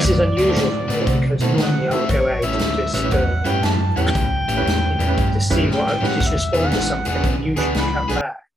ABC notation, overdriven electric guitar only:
X:1
M:4/4
L:1/8
Q:"Swing" 1/4=117
K:Amix
V:1 name="Overdriven electric guitar"
[D,A,=CF] [D,A,CF] z [D,A,CF] z [D,A,CF] z [D,A,CF] | z [A,,G,CE] z [A,,G,CE] z [A,,G,CE] z [A,,G,CE] | z [A,,G,CE] z [A,,G,CE] z [A,,G,CE] z [A,,G,CE] | z [E,B,D^G] z [E,B,DG] z [E,B,DG] z [E,B,DG] |]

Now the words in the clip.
This is unusual for me because normally I would go out and just, um, you know, just see what, I, just respond to something, and usually you come back.